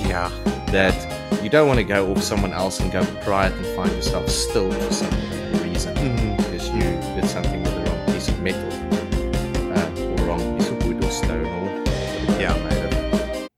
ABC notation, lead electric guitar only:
X:1
M:4/4
L:1/16
Q:1/4=142
K:Fdor
V:1 name="Lead electric guitar"
a4 g4 f2 e4 z2 | z6 f2 e8 | c2 B12 z2 | c4 e4 f4 a4 |
g4 f4 e2 d2 c3 z | z16 | z16 | e4 f2 e8 c2 |]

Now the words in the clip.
Yeah, that yeah. you don't want to go off someone else and go and pry it and find yourself stilled for some whatever reason mm. because you mm. did something with the wrong piece of metal, um, or wrong piece of wood or stone or whatever they yeah. were made of.